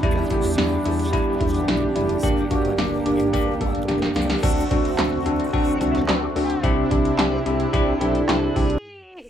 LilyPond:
<<
  \new Staff \with { instrumentName = "Tine electric piano" } { \time 4/4 \key d \mixolydian \tempo 4 = 109 <g d' e'>8 <g d' e'>8 <g d' e'>8 <g d' e'>8 <g d' e'>8 <g d' e'>8 <g d' e'>8 <g d' e'>8 | <bes d' g'>8 <bes d' fis'>8 <bes d' g'>8 <bes d' g'>8 <bes d' g'>8 <bes d' a'>8 <bes d' g'>8 <bes d' g'>8 | <c' d' fis' a'>8 <c' d' fis' a'>8 <c' d' fis' a'>8 <c' d' fis' a'>8 <c' d' fis' a'>8 <c' d' fis' a'>8 <c' d' fis' a'>8 <c' d' fis' a'>8 | <c' d' e' g'>8 <c' d' e' g'>8 <c' d' e' g'>8 <c' d' e' g'>8 <c' d' e' g'>8 <c' d' e' g'>8 <c' d' e' g'>8 <c' d' e' g'>8 | }
  \new Staff \with { instrumentName = "Analog synth pad" } { \time 4/4 \key d \mixolydian << { <d' g'>1~ | <d' g'>1 | <c' fis'>1 | <d' e'>1 | } \\ { <e b>1 | bes1 | <d a>1 | c1 | } >> }
  \new Staff \with { instrumentName = "Analog synth bass" } { \clef bass \time 4/4 \key d \mixolydian e,8 r16 e,16 e,8 e,8. r16 e,8 b,,8 fis,,8 | g,,8 r16 g,,16 g,,8 g,,8. r16 g,,8 e,,8 c,8 | d,8 d,8 d,8 d,8 d,8 c,8 d,8 d,8 | c,8 c,8 c,8 c,8 c,8 b,,8 c,8 c,8 | }
  \new DrumStaff \with { instrumentName = "Drums" } \drummode { \time 4/4 <hh bd>8 <hh bd>16 hh16 <hh sn>8 hh16 hh16 <hh bd>8 <hh bd>16 hh16 <hh sn>8 hh16 hh16 | <hh bd>8 <hh bd>16 hh16 <hh sn>8 hh16 hh16 <hh bd>8 <hh bd>16 hh16 <hh sn>16 sn16 <hh sn>16 <hh sn>16 | <cymc hh bd>8 <hh bd>16 hh16 <hc hh sn>8 hh16 hh16 <hh bd>8 hh16 hh16 <hc hh sn>8 hho16 hh16 | <hh bd>8 <hh bd>16 hh16 <hc hh sn>8 hh16 hh16 <hh bd>8 hh16 hh16 <hc hh sn>8 <hho bd>16 hh16 | }
>>